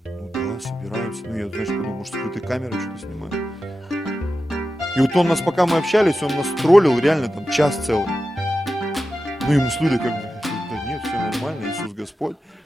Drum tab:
CP |----------------|----------------|------x-----x---|------------x---|
SD |----------------|----------------|------o---o-o---|----------o-o--o|

CP |------x-----x---|
SD |------o---o-o---|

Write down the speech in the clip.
ну да, собираемся. Ну, я, значит, подумал, может, скрытой камерой что-то снимаю. И вот он нас, пока мы общались, он нас троллил реально там час целый. Ну, ему с Людой как бы, да нет, все нормально, Иисус Господь.